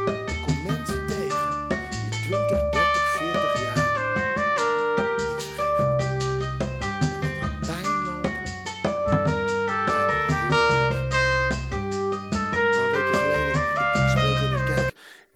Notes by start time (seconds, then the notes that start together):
Already playing: A1
0.07 D#5, high conga, maracas
0.28 D#2 A4, high conga, maracas
0.48 high conga, low conga, maracas
0.69 D#4, high conga, low conga, maracas
0.89 D2 G4, high conga, maracas
1.09 high conga, maracas
1.29 D4, high conga, maracas
1.50 high conga, maracas
1.71 F#4, high conga, maracas
1.92 A1, high conga, maracas
2.12 A4, high conga, maracas
2.32 D5, high conga, maracas
2.53 D2, high conga, maracas
2.73 A4 D5, high conga, maracas
2.94 high conga, maracas
3.14 F#4 D#5, high conga, maracas
3.34 D5, high conga, maracas
3.54 A1 A4, high conga, maracas
3.76 D5, high conga, low conga, maracas
3.95 D4 C5, high conga, maracas
4.15 G1 F#4, high conga, maracas
4.36 D5, high conga, maracas
4.56 D4 A#4, high conga, maracas
4.77 high conga, maracas
4.97 G4, high conga, maracas
5.18 D2, high conga, maracas
5.38 A#4, high conga, maracas
5.58 D5, high conga, maracas
5.79 C2, high conga, maracas
5.99 G4, high conga, maracas
6.20 high conga, maracas
6.40 D#4, high conga, maracas
6.60 C5, high conga, maracas
6.81 G2 G4, high conga, maracas
7.01 high conga, low conga, maracas
7.22 C4, high conga, low conga, maracas
7.42 D2 D#4, high conga, maracas
7.62 high conga, maracas
7.83 D4, high conga, maracas
8.03 high conga, maracas
8.24 F#4, high conga, maracas
8.44 F#2, high conga, maracas
8.65 A4, high conga, maracas
8.84 D5, high conga, maracas
9.06 G2 A4, maracas
9.12 low conga
9.25 A#4, low conga, maracas
9.46 high conga, maracas
9.67 G4 A4, high conga, maracas
9.87 D5, high conga, maracas
10.08 D2 A#4, high conga, maracas
10.29 G4, high conga, low conga, maracas
10.49 A#4 D5, high conga, low conga, maracas
10.69 C2, high conga, maracas
10.90 C5, high conga, maracas
11.11 D#4 C5, high conga, maracas
11.31 high conga, maracas
11.51 C5, high conga, maracas
11.71 G2 G4, high conga, maracas
11.92 high conga, maracas
12.12 D#5, high conga, maracas
12.32 G2 A4, high conga, maracas
12.52 A#4, high conga, maracas
12.73 high conga, maracas
12.93 G4 C5, high conga, maracas
13.13 D5, high conga, maracas
13.34 D2 A#4, high conga, maracas
13.54 D5, high conga, low conga, maracas
13.75 D5 F5, high conga, maracas
13.95 C2, high conga, maracas
14.15 C5 D#5, high conga, maracas
14.36 D#4, high conga, maracas
14.57 C5, high conga, maracas
14.77 C5, high conga, maracas